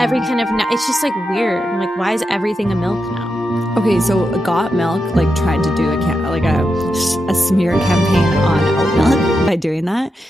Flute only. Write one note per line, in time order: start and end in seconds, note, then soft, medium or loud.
0.02 0.54 G5 medium
0.52 0.95 C6 medium
0.93 1.25 A#5 medium
1.26 1.36 G5 medium
1.35 1.78 F5 medium
1.78 2.23 A#5 medium
2.21 2.64 A5 medium
2.64 5.17 D6 soft
5.15 6.41 D#6 soft
6.42 7.49 C6 soft
7.72 8.15 A#5 medium
8.13 8.54 A5 medium
8.55 8.76 G5 medium
8.77 8.82 G5 medium
8.87 8.97 A5 medium
8.97 9.48 G5 medium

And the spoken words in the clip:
every kind of. It's just like weird. I'm like, why is everything a milk now? Okay, so Got Milk like tried to do a like a a smear campaign on oat milk by doing that,